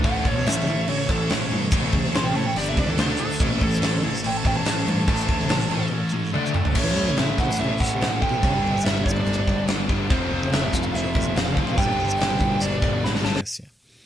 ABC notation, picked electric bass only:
X:1
M:4/4
L:1/8
Q:1/4=143
K:Amix
V:1 name="Picked electric bass" clef=bass
A,,, A,,, A,,, A,,, A,,, A,,, A,,, G,, | A,,, D,, A,,, A,,, G,,, C,, D,, D,, | A,,, A,,, A,,, A,,, A,,, A,,, A,,, G,, | A,,, D,, A,,, A,,, z4 |
A,,, A,,, A,,, A,,, A,,, A,,, A,,, A,,, | G,,, G,,, G,,,2 G,,, G,,, G,,,2 | =F,,, F,,, F,,, F,,, F,,, F,,, F,,, A,,, | G,,, G,,, G,,,2 G,,, G,,, ^G,,,2 |]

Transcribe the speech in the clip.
Następnie e, następuje odwołanie do sumienia i oczywiście emocji. Powiedz tak największej liczbie osób. To może uratować ich życie. I kolejny mit rozchodzi się jak biedronka azjatycka w ciepłe dni. No właśnie, przy okazji biedronki azjatyckiej pozwolę sobie na małą dygresję.